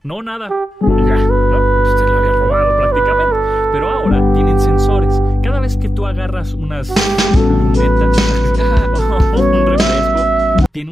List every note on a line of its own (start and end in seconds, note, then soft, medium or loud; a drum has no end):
0.50 0.64 G4 medium
0.81 4.04 G3 medium
0.81 4.05 B3 soft
0.81 0.91 G#4 medium
0.86 4.07 G1 medium
0.86 4.06 D4 soft
0.86 4.07 F#4 soft
0.86 1.32 A4 medium
0.91 4.08 A4 medium
1.30 2.52 B4 medium
2.51 2.94 D5 medium
2.92 3.33 B4 medium
3.32 4.11 A4 medium
4.05 7.28 G3 medium
4.05 7.29 B3 soft
4.10 7.31 G1 medium
4.10 7.30 D4 soft
4.10 5.29 G4 medium
4.10 7.32 F#5 soft
4.15 7.33 B4 medium
6.89 6.97 F#4 soft
6.96 7.38 G4 medium
6.96 snare medium
7.18 snare medium
7.31 10.55 A1 medium
7.31 9.31 G3 medium
7.31 9.32 B3 soft
7.31 kick medium
7.31 closed hi-hat medium
7.35 9.33 C#4 soft
7.35 9.34 F#4 medium
7.35 7.76 A4 medium
7.40 9.36 A4 medium
7.74 8.53 B4 medium
7.74 closed hi-hat soft
7.96 closed hi-hat soft
8.13 closed hi-hat medium
8.18 snare medium
8.54 9.00 B4 medium
8.54 closed hi-hat medium
8.77 kick medium
8.77 closed hi-hat soft
8.95 9.41 A4 medium
8.95 closed hi-hat medium
9.20 kick medium
9.35 10.57 G3 soft
9.35 10.58 B3 soft
9.35 10.59 C#4 soft
9.35 10.59 F#4 soft
9.35 closed hi-hat medium
9.39 10.60 B4 soft
9.39 9.82 C#5 medium
9.78 10.60 E5 medium
9.78 snare medium
9.78 closed hi-hat medium
10.17 closed hi-hat medium
10.39 closed hi-hat soft
10.55 10.66 F#3 medium
10.55 10.66 C4 soft
10.55 closed hi-hat medium
10.59 10.66 D2 medium
10.59 10.66 D4 soft
10.59 10.66 E4 medium
10.59 10.66 F#5 medium
10.59 kick medium